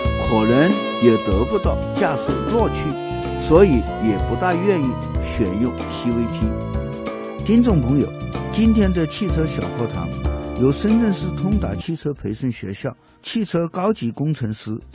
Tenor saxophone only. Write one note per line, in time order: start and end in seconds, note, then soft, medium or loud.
0.00 1.64 C#5 loud
1.65 2.29 C#4 medium
2.27 2.60 A4 loud
2.59 2.93 G4 medium
2.92 3.54 F4 medium
3.54 3.86 F4 medium
3.86 3.97 F4 medium
3.97 4.52 F#4 medium
4.51 4.81 D#4 medium
4.82 5.16 D#4 medium
5.15 5.45 E4 medium
5.46 7.34 E4 medium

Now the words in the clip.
可能也得不到驾驶乐趣，所以也不大愿意选用 CVT。听众朋友，今天的汽车小课堂由深圳市通达汽车培训学校汽车高级工程师。